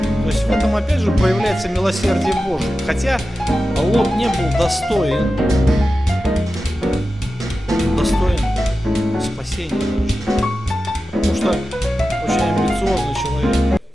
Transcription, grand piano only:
X:1
M:4/4
L:1/8
Q:"Swing" 1/4=209
K:Ab
V:1 name="Grand piano"
z2 ^c f c2 z2 | f a f2 z2 f a | g2 z4 z a | g B e g a g f _f |
_g f e c3 z2 | [K:Gblyd] a2 f e z4 | z8 | =a2 g _f z4 |
z8 | ^c'2 =a a z4 | z _c d _f =f g a g | f g a b3 z2 |]
V:2 name="Grand piano"
[A,=A,DE]2 z [^G,A,^CE] z3 [G,=C^CE] | z6 [A,CDE] z | z2 [G,B,DF]3 z3 | [G,B,CE]3 [G,B,CF] z4 |
z4 z [_G,B,CE]2 [D,,F,A,B,E] | [K:Gblyd] z3 [F,A,B,E] z3 [G,B,_C=D] | z4 z [F,=A,=B,=E]2 [_A,=A,DE] | z4 z [A,=A,D_F]2 [A,D=DG] |
z3 [A,C=D=G]3 z [^G,_C_D_G] | z4 z [^G,=B,^C=E]2 [G,B,_EF] | z4 z [A,_CEF]2 [A,B,=CF] | z4 z [A,B,CF]2 [G,A,DA] |]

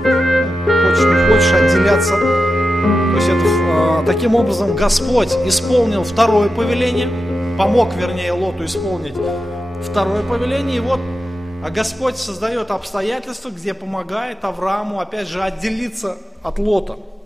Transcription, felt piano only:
X:1
M:7/8
L:1/8
Q:1/4=90
K:Fm
V:1 name="Felt piano"
C2 A C A C A | C2 A, C A C A | C A C c C2 A | C A C c C2 A |
[FAcf]6- [FAcf]- | [FAcf]6- [FAcf] |]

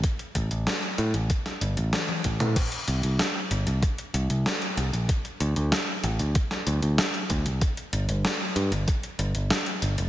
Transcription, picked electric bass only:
X:1
M:4/4
L:1/16
Q:1/4=95
K:Dm
V:1 name="Picked electric bass" clef=bass
z2 A,,, A,,, z2 A,, A,,, z2 G,,, A,,, z2 A,,, A,, | z2 C,, C,, z2 G,,, C,, z2 C,, C,, z2 C,, B,,, | z2 D,, D,, z2 A,,, D,, z2 D,, D,, z2 D,, C,, | z2 G,,, G,,, z2 G,, G,,, z2 G,,, G,,, z2 G,,, F,,, |]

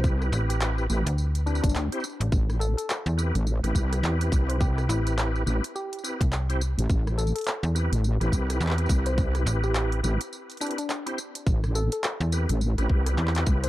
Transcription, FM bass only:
X:1
M:4/4
L:1/16
Q:"Swing 16ths" 1/4=105
K:Am
V:1 name="FM bass" clef=bass
z2 A,,,4 z D,,4 z4 A,,, | z4 z E,,2 z4 z E,,2 z2 | z2 A,,,4 z4 z C,,4 z | z4 z E,,2 z4 z E,,2 z2 |
z2 A,,,4 z8 z2 | z4 z E,,2 z4 z E,,2 z2 |]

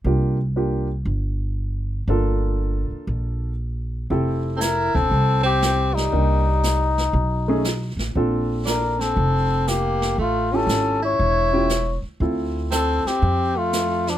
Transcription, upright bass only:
X:1
M:4/4
L:1/8
Q:"Swing" 1/4=118
K:F
V:1 name="Upright bass" clef=bass
C,,4 G,,,4 | G,,,3 z B,,,4 | F,,,3 E,,, C,,4 | C,,4 =B,,,3 A,,, |
B,,,4 F,,,4 | A,,,2 _A,,,2 E,,,3 z | D,,3 z F,,4 |]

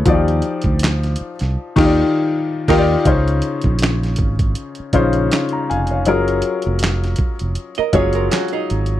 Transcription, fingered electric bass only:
X:1
M:4/4
L:1/16
Q:"Swing 16ths" 1/4=80
K:Db
V:1 name="Fingered electric bass" clef=bass
E,,2 z =D,,3 z C,, z E,,2 z3 E,,2 | D,,2 z B,,,3 A,,,2 z2 B,,,2 z2 F,,,2 | G,,,2 z F,,,3 z F,,, z2 G,,,2 z2 A,,,2 |]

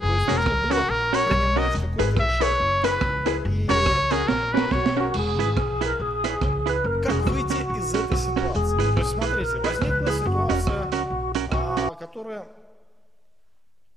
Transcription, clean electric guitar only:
X:1
M:4/4
L:1/16
Q:"Swing" 1/4=141
K:Elyd
V:1 name="Clean electric guitar"
z2 [CFA] z3 [CFA] z3 [CFA] z3 [CFA] z | z2 [EGB] z3 [EGB] z3 [EGB] z3 [EGB] z | z2 [CFA] z3 [CFA] z3 [CFA] z3 [CFA] z | z2 [EGB] z3 [EGB] z3 [EGB] z3 [EGB] z |
z2 [CFA] z3 [CFA] z3 [CFA] z3 [CFA] z | z2 [EGB] z3 [EGB] z3 [EGB] z3 [EGB] z | z2 [CFA] z3 [CFA] z3 [CFA] z3 [CFA] z |]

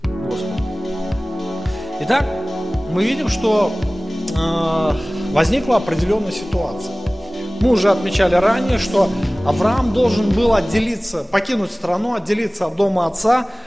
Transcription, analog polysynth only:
X:1
M:4/4
L:1/8
Q:"Swing 16ths" 1/4=111
K:F#phr
V:1 name="Analog polysynth"
[F,A,CEF]6 [F,A,CEF]2 | [F,A,CEF]4 [F,A,CEF]4 | [G,B,DEF]6 [G,B,DEF]2 | [G,B,DEF]4 [G,B,DEF]4 |
[F,A,CEF]6 [F,A,CEF]2 |]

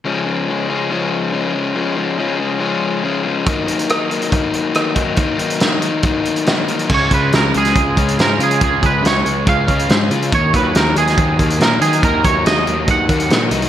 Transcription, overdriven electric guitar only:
X:1
M:4/4
L:1/8
Q:1/4=140
K:Db
V:1 name="Overdriven electric guitar" clef=bass
[D,F,A,D] [F,A,D] [D,F,A,D] [F,A,D] [D,F,A,D]2 [D,F,A,D] [F,A,D] | [D,F,A,D] [F,A,D] [D,F,A,D] [F,A,D] [D,F,A,D]2 [D,F,A,D] [F,A,D] | [E,G,B,E] [G,B,E] [E,G,B,E] [G,B,E] [E,G,B,E]2 [E,G,B,E] [G,B,E] | [E,G,B,E] [G,B,E] [E,G,B,E] [G,B,E] [E,G,B,E]2 [E,G,B,E] [G,B,E] |
D, A, D, A, D, D A, F | D, A, D, A, D, D A, F | E, G, E, G, E, B, G, E | E, G, E, G, E, B, G, E |]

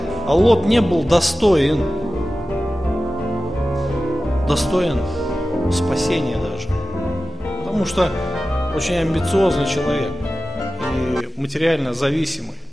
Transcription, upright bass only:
X:1
M:4/4
L:1/8
Q:"Swing" 1/4=171
K:Fmix
V:1 name="Upright bass" clef=bass
(3=E,, D,, =B,,, ^F,,2 ^G,,2 E,,2 | E,,2 D,, z (3B,,, G,,, E,,, C,,2 | D,,2 A,,,2 _D,,2 _A,,,2 | C,,2 D,,2 E,,2 G,,2 |
F,,2 B,,2 A,,2 G,,2 | [K:F] F,,2 E,,2 C,,2 B,,,2 | C,,2 (3_E,, C,, B,,, F,,2 C,2 | B,, z A,,2 G,,2 F,,2 |]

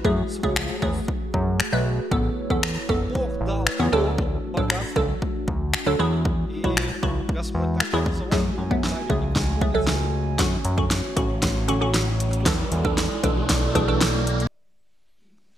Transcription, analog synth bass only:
X:1
M:4/4
L:1/16
Q:1/4=116
K:F#m
V:1 name="Analog synth bass" clef=bass
F,,2 z C,,3 E,,2 z2 F,,3 B,,,3 | A,,,2 z E,,3 F,,,2 z2 A,,,3 E,, D,,2- | D,,3 A,,,3 C,,2 z2 D,,3 D,, E,,2- | E,,3 B,,,3 C,,2 z2 E,,3 E,,3 |
F,,2 F,,4 C,,8- C,,2 | F,,2 F,,4 A,,,8- A,,,2 | E,,2 E,,4 B,,,8- B,,,2 |]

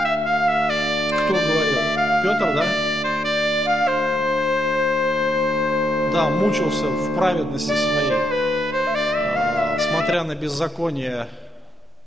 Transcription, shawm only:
X:1
M:6/8
L:1/8
Q:3/8=95
K:Ddor
V:1 name="Shawm"
e f e d2 c | d3 f2 e | d2 c d2 f | c6- |
c6- | c4- c z | d2 c B2 c | d e f e d e |]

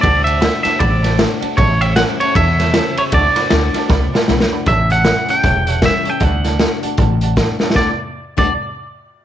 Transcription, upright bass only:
X:1
M:4/4
L:1/8
Q:"Swing" 1/4=155
K:D
V:1 name="Upright bass" clef=bass
D,,3 z A,,,3 z | A,,,3 z E,,3 z | D,, z D,, z C,, z B,,, z | A,,,3 z E,,,3 z |
D,,3 z A,,,3 z | D,, z2 D,, z4 |]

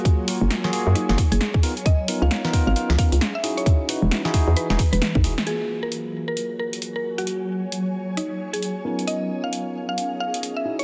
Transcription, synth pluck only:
X:1
M:4/4
L:1/16
Q:"Swing 16ths" 1/4=133
K:F#
V:1 name="Synth pluck"
F z6 z D2 z G2 z3 | d2 z e2 z2 e2 z e2 z =e z c- | c z6 z B2 z B2 z3 | G2 z A2 z2 A2 z A2 z A z F- |
F z6 z D2 z G2 z3 | d2 z e2 z2 e2 z e2 z =e z c |]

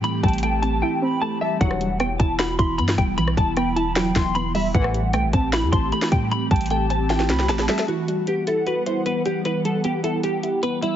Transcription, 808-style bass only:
X:1
M:4/4
L:1/16
Q:1/4=153
K:Em
V:1 name="808-style bass" clef=bass
z2 A,,,6 z8 | E,,,6 E,,,4 E,,,2 G,,2 E,,,2 | B,,,2 E,,,8 E,,,6 | A,,,4 B,,, A,,, A,,,3 E,, A,,,2 z2 A,,2 |
z2 A,,,8 C,,2 A,,,2 z2 | z16 | z16 |]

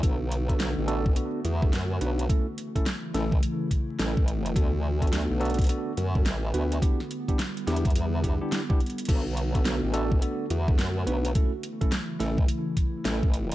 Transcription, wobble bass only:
X:1
M:4/4
L:1/16
Q:"Swing 16ths" 1/4=106
K:Bm
V:1 name="Wobble bass" clef=bass
B,,,4 B,,, A,,,3 z2 E,,2 F,,2 B,,,2 | z6 A,,,2 z4 A,,,4 | D,,4 D,, B,,,3 z2 F,,2 A,,,2 D,,2 | z6 E,,2 E,,3 z4 z |
B,,,4 B,,, A,,,3 z2 E,,2 F,,2 B,,,2 | z6 A,,,2 z4 A,,,4 |]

